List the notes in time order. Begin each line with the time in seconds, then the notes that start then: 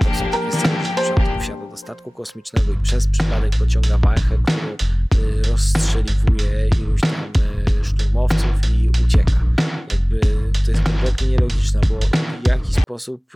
0.00 F3 A#3 D4 G4, kick, closed hi-hat
0.33 A#4, closed hi-hat
0.51 F3 A#3 D4 G4, snare
0.64 cross-stick, snare, closed hi-hat
0.85 closed hi-hat
0.97 C5, closed hi-hat
1.16 F3 A#3 D4 G4, kick
2.56 G1, kick, closed hi-hat
2.89 closed hi-hat
3.20 cross-stick, snare, closed hi-hat
3.52 A#1, closed hi-hat
3.83 closed hi-hat
4.03 kick
4.16 kick, closed hi-hat
4.47 cross-stick, snare, closed hi-hat
4.79 F1, closed hi-hat
5.12 G1, kick, closed hi-hat
5.44 closed hi-hat
5.75 cross-stick, snare, closed hi-hat
6.07 G1, closed hi-hat
6.27 kick
6.39 closed hi-hat
6.72 kick, closed hi-hat
7.03 cross-stick, snare, closed hi-hat
7.35 kick, closed hi-hat
7.55 F1
7.67 G1, kick, closed hi-hat
7.99 closed hi-hat
8.30 cross-stick, snare, closed hi-hat
8.63 A#1, closed hi-hat
8.94 closed hi-hat
9.14 kick
9.27 kick, closed hi-hat
9.58 cross-stick, snare, closed hi-hat
9.90 F1, closed hi-hat
10.22 G1, kick, closed hi-hat
10.54 closed hi-hat
10.74 snare
10.86 cross-stick, snare, closed hi-hat
11.06 closed hi-hat
11.18 G1, closed hi-hat
11.38 kick
11.50 closed hi-hat
11.83 kick, closed hi-hat
12.01 closed hi-hat
12.13 cross-stick, snare, closed hi-hat
12.45 kick, closed hi-hat
12.66 F1
12.75 G1 F3 A#3 D4 G4, kick, closed hi-hat